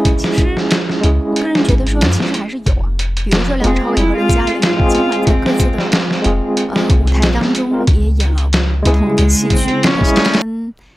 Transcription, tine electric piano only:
X:1
M:4/4
L:1/16
Q:"Swing 16ths" 1/4=92
K:Fm
V:1 name="Tine electric piano"
[A,D_FA]6 [A,DFA]8- [A,DFA] z | z6 [A,CFA]6- [A,CFA] [A,CFA]3- | [A,CFA]6 [A,CFA]8- [A,CFA] [A,CFB] | z6 [D,A,_FA]6- [D,A,FA] [A,DFA]3 |]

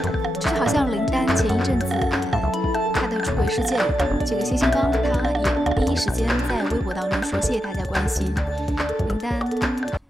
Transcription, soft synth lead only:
X:1
M:4/4
L:1/8
Q:1/4=144
K:D
V:1 name="Soft synth lead"
z2 e d e2 z f- | f3 a b a2 z | z2 d c d2 e2 | d6 z2 |
z8 | z8 |]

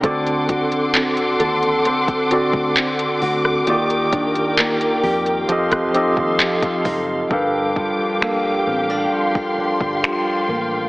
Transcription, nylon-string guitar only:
X:1
M:4/4
L:1/16
Q:1/4=66
K:Gm
V:1 name="Nylon-string guitar"
[D,A]2 ^F2 C2 A2 C2 F2 C2 F2 | [E,G]2 D2 B,2 G2 F,2 E2 C2 E2 | G,,2 F,2 B,2 C D F,2 D2 F,2 B,2 |]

